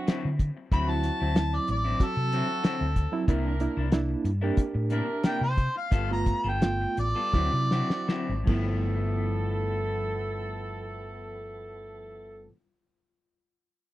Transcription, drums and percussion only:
0.08 snare loud
0.08 closed hi-hat medium
0.39 kick medium
0.39 closed hi-hat medium
0.72 kick loud
0.72 closed hi-hat medium
1.03 snare soft
1.03 closed hi-hat medium
1.36 snare loud
1.36 closed hi-hat medium
1.68 closed hi-hat medium
2.00 kick loud
2.00 closed hi-hat medium
2.32 closed hi-hat medium
2.64 snare loud
2.64 closed hi-hat medium
2.96 kick medium
2.96 closed hi-hat medium
3.28 kick loud
3.28 closed hi-hat medium
3.60 closed hi-hat medium
3.92 snare loud
3.92 closed hi-hat medium
4.25 closed hi-hat medium
4.57 kick loud
4.57 closed hi-hat medium
4.90 closed hi-hat medium
5.24 snare loud
5.24 closed hi-hat medium
5.58 kick medium
5.58 closed hi-hat medium
5.92 kick loud
5.92 closed hi-hat medium
6.26 kick medium
6.26 closed hi-hat medium
6.62 snare loud
6.62 closed hi-hat medium
6.97 closed hi-hat medium
7.33 kick loud
7.33 snare medium
7.71 snare medium
7.90 snare medium
8.09 snare medium
8.47 kick loud
8.47 crash medium

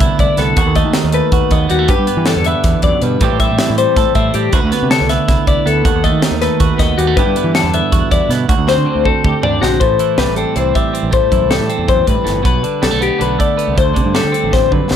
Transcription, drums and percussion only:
0.00 kick loud
0.00 closed hi-hat medium
0.19 kick medium
0.19 closed hi-hat medium
0.37 snare soft
0.37 closed hi-hat medium
0.57 kick loud
0.57 closed hi-hat medium
0.75 kick medium
0.75 closed hi-hat medium
0.94 snare loud
0.94 closed hi-hat medium
1.12 closed hi-hat medium
1.32 kick loud
1.32 closed hi-hat medium
1.51 kick medium
1.51 closed hi-hat medium
1.70 closed hi-hat medium
1.88 kick loud
1.88 closed hi-hat medium
2.07 closed hi-hat medium
2.26 snare loud
2.26 closed hi-hat medium
2.44 closed hi-hat medium
2.64 kick loud
2.64 snare soft
2.64 closed hi-hat medium
2.82 kick medium
2.82 closed hi-hat medium
3.02 closed hi-hat medium
3.21 kick loud
3.21 closed hi-hat medium
3.40 kick medium
3.40 closed hi-hat medium
3.59 snare loud
3.59 closed hi-hat medium
3.78 closed hi-hat medium
3.96 kick loud
3.96 snare soft
3.96 closed hi-hat medium
4.15 kick medium
4.15 closed hi-hat medium
4.34 closed hi-hat medium
4.53 kick loud
4.53 closed hi-hat medium
4.72 snare soft
4.72 closed hi-hat medium
4.91 snare loud
4.91 closed hi-hat medium
5.09 snare soft
5.09 closed hi-hat medium
5.28 kick loud
5.28 snare soft
5.28 closed hi-hat medium
5.47 kick medium
5.47 closed hi-hat medium
5.67 closed hi-hat medium
5.85 kick loud
5.85 closed hi-hat medium
6.04 kick medium
6.04 closed hi-hat medium
6.22 snare loud
6.22 closed hi-hat loud
6.42 snare soft
6.42 closed hi-hat medium
6.60 kick loud
6.60 closed hi-hat medium
6.79 kick medium
6.79 snare soft
6.79 closed hi-hat medium
6.99 closed hi-hat medium
7.17 kick loud
7.17 closed hi-hat medium
7.36 closed hi-hat medium
7.55 snare loud
7.55 closed hi-hat medium
7.74 closed hi-hat medium
7.92 kick loud
7.92 closed hi-hat medium
8.11 kick medium
8.11 closed hi-hat medium
8.31 snare soft
8.31 closed hi-hat medium
8.49 kick loud
8.49 closed hi-hat medium
8.68 snare medium
9.05 kick medium
9.24 kick loud
9.43 floor tom loud
9.63 snare medium
9.81 kick medium
9.81 closed hi-hat medium
9.99 closed hi-hat medium
10.18 snare loud
10.18 closed hi-hat medium
10.36 closed hi-hat medium
10.56 closed hi-hat medium
10.75 kick medium
10.75 closed hi-hat medium
10.95 closed hi-hat medium
11.12 kick loud
11.12 closed hi-hat medium
11.32 kick medium
11.32 closed hi-hat medium
11.51 snare loud
11.51 closed hi-hat medium
11.70 closed hi-hat medium
11.88 kick loud
11.88 closed hi-hat medium
12.07 kick medium
12.07 closed hi-hat medium
12.27 snare soft
12.27 closed hi-hat medium
12.45 kick loud
12.45 closed hi-hat medium
12.64 closed hi-hat medium
12.83 snare loud
12.83 closed hi-hat medium
13.02 closed hi-hat medium
13.21 closed hi-hat medium
13.40 kick medium
13.40 closed hi-hat medium
13.59 closed hi-hat medium
13.78 kick loud
13.78 closed hi-hat medium
13.96 kick medium
13.96 closed hi-hat medium
14.15 snare loud
14.15 closed hi-hat medium
14.34 closed hi-hat medium
14.53 kick medium
14.53 snare medium
14.72 kick medium
14.91 snare medium

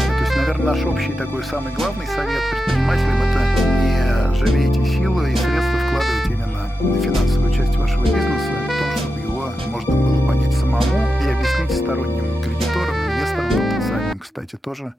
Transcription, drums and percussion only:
0.88 brush sweep soft
1.78 snare soft
1.78 hi-hat pedal medium
2.67 brush sweep soft
2.67 snare soft
3.56 snare soft
3.56 hi-hat pedal soft
4.45 brush sweep soft
4.45 snare soft
5.35 snare soft
5.35 hi-hat pedal medium
6.24 brush sweep soft
7.14 snare soft
7.14 hi-hat pedal medium
8.05 brush sweep soft
8.05 snare soft
8.96 snare soft
8.96 hi-hat pedal medium
9.58 snare soft
9.88 brush sweep soft
10.80 snare soft
10.80 hi-hat pedal soft
11.71 brush sweep soft
12.60 snare soft
12.60 hi-hat pedal medium
13.50 brush sweep soft
13.50 snare soft

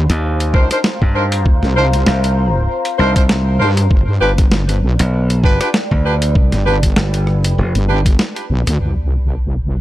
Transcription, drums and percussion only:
0.10 closed hi-hat medium
0.40 closed hi-hat soft
0.54 kick loud
0.71 cross-stick soft
0.71 closed hi-hat medium
0.84 snare loud
1.02 kick medium
1.32 closed hi-hat medium
1.46 kick loud
1.63 snare soft
1.93 closed hi-hat medium
2.07 snare loud
2.24 closed hi-hat soft
2.85 closed hi-hat soft
3.16 kick loud
3.16 closed hi-hat medium
3.29 snare loud
3.77 cross-stick soft
3.77 closed hi-hat medium
3.91 kick loud
4.38 kick loud
4.38 closed hi-hat medium
4.52 snare loud
4.69 closed hi-hat medium
4.99 closed hi-hat medium
5.30 closed hi-hat soft
5.44 kick loud
5.61 cross-stick medium
5.61 closed hi-hat medium
5.74 snare loud
5.91 kick medium
6.22 closed hi-hat medium
6.35 kick loud
6.52 snare soft
6.52 closed hi-hat soft
6.83 kick medium
6.83 closed hi-hat medium
6.96 snare loud
7.14 closed hi-hat medium
7.27 cross-stick soft
7.44 closed hi-hat medium
7.75 closed hi-hat medium
8.06 kick loud
8.06 closed hi-hat medium
8.19 snare loud
8.36 closed hi-hat soft
8.67 cross-stick soft
8.67 closed hi-hat medium

